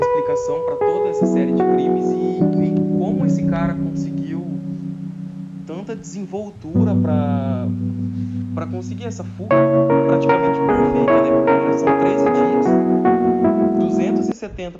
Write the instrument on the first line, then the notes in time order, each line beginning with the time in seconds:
reed electric piano
0.02 B4
0.81 G#4
1.21 F#3 B3 E4
1.60 F#4
2.40 E3 G3 D4
3.19 D#3 F#3 C#4
6.74 G#2 F#3 B3
9.51 C#3 A#3 E4 C#5
9.90 C#4 A#4
10.29 C#4 A#4
10.69 B3 G#4
11.08 E4 C#5
11.47 C#4 A#4
11.87 C#4 G#4
12.26 B3 G#4
12.66 F#3 B3 E4 F#4
13.05 A#3 F#4
13.45 G#3 E4